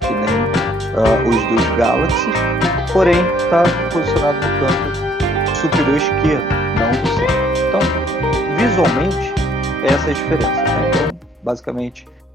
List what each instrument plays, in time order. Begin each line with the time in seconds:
Already playing: tonewheel organ G3 A#3 D4 G4, horn section G4 A#4 D5 G5
0.02 clean electric guitar C5, kick, closed hi-hat
0.15 muted fingered electric bass stroke
0.27 fingered electric bass F#1, clean electric guitar G3 A#3 D4, closed hi-hat
0.31 clean electric guitar A#4
0.53 clean electric guitar G2 G3 A#3 D4 G4, snare, closed hi-hat
0.67 fingered electric bass G1
0.80 closed hi-hat
1.05 fingered electric bass C2, clean electric guitar C3 G3 C4 D#4, tonewheel organ G3 C4 D#4 G4, horn section D#4 C5 D#5, kick, closed hi-hat
1.32 clean electric guitar C5, closed hi-hat
1.45 muted fingered electric bass stroke
1.57 fingered electric bass D#2, clean electric guitar C3 G3 C4 D#4 A#4, snare, closed hi-hat
1.70 tonewheel organ G3 C4 D#4 G4
1.83 tonewheel organ G3 C4 D#4 G4, clean electric guitar C5, closed hi-hat
1.97 fingered electric bass C2
2.09 clean electric guitar C5, kick, closed hi-hat
2.23 muted fingered electric bass stroke
2.35 fingered electric bass A1, clean electric guitar G3 C4 D#4, closed hi-hat
2.61 clean electric guitar C3 G3 C4 D#4 F4, snare, closed hi-hat
2.74 fingered electric bass C2, clean electric guitar G4
2.87 clean electric guitar A#4, closed hi-hat
3.02 clean electric guitar C5
3.12 fingered electric bass G1, clean electric guitar G2 G3 A#3 D4, tonewheel organ G3 A#3 D4 G4, horn section A#3 D4 D5, kick, closed hi-hat
3.39 closed hi-hat
3.52 muted fingered electric bass stroke
3.64 fingered electric bass A#1, clean electric guitar G2 G3 A#3 D4, snare, closed hi-hat
3.79 tonewheel organ G3 A#3 D4 G4
3.91 tonewheel organ G3 A#3 D4 G4, closed hi-hat
4.04 fingered electric bass G1, clean electric guitar A#4
4.16 clean electric guitar G4, kick, closed hi-hat
4.30 muted fingered electric bass stroke
4.42 fingered electric bass F#1, clean electric guitar G3 A#3 D4 F4, closed hi-hat
4.68 clean electric guitar G2 G3 A#3 D4 G4, snare, closed hi-hat
4.82 fingered electric bass G1
4.94 closed hi-hat
5.20 fingered electric bass G1, tonewheel organ G3 A#3 D4 A4, horn section C4 C5, clean electric guitar F4, kick, closed hi-hat
5.35 clean electric guitar G4
5.46 clean electric guitar C5, closed hi-hat
5.72 fingered electric bass A#1, clean electric guitar G2 G3 A#3 D4 A#4, snare, closed hi-hat
5.85 tonewheel organ G3 A#3 D4 G4
5.98 tonewheel organ G3 A#3 D4 G4, clean electric guitar G4, closed hi-hat
6.11 fingered electric bass G1
6.24 kick, high tom
6.38 muted fingered electric bass stroke
6.50 fingered electric bass F#1, clean electric guitar G3 A#3 D4, kick
6.76 clean electric guitar G2 G3 A#3 D4 F4, kick
6.90 fingered electric bass G1, clean electric guitar G4, snare
7.04 clean electric guitar A#4, snare
7.17 clean electric guitar C5, floor tom
7.28 fingered electric bass C2, clean electric guitar C3 G3 C4 D#4, tonewheel organ G3 C4 D#4 G4, horn section D#4 D#5, kick, closed hi-hat
7.55 closed hi-hat
7.68 muted fingered electric bass stroke
7.80 fingered electric bass D#2, clean electric guitar C3 G3 C4 D#4, snare, closed hi-hat
7.95 tonewheel organ G3 C4 D#4 G4
8.07 tonewheel organ G3 C4 D#4 G4, closed hi-hat
8.20 fingered electric bass C2, clean electric guitar A#4
8.33 clean electric guitar G4, kick, closed hi-hat
8.46 muted fingered electric bass stroke
8.58 fingered electric bass A1, clean electric guitar G3 C4 D#4, closed hi-hat
8.62 clean electric guitar F4
8.84 clean electric guitar C3 G3 C4 D#4 G4, snare, closed hi-hat
8.98 fingered electric bass C2
9.11 closed hi-hat
9.37 fingered electric bass C2, tonewheel organ G3 C4 D#4 G4, kick, closed hi-hat
9.63 closed hi-hat
9.76 muted fingered electric bass stroke
9.88 fingered electric bass D#2, clean electric guitar C3 G3 C4 D#4, snare, closed hi-hat
10.03 tonewheel organ G3 C4 D#4 A#4
10.14 tonewheel organ G3 C4 D#4 G4, closed hi-hat
10.27 fingered electric bass C2
10.41 clean electric guitar G5, kick, closed hi-hat
10.54 clean electric guitar F5, muted fingered electric bass stroke
10.66 fingered electric bass A1, clean electric guitar G3 C4 D#4 G5, closed hi-hat
10.82 clean electric guitar C5
10.92 clean electric guitar C3 G3 C4 D#4 A#4, snare, closed hi-hat
11.06 fingered electric bass D2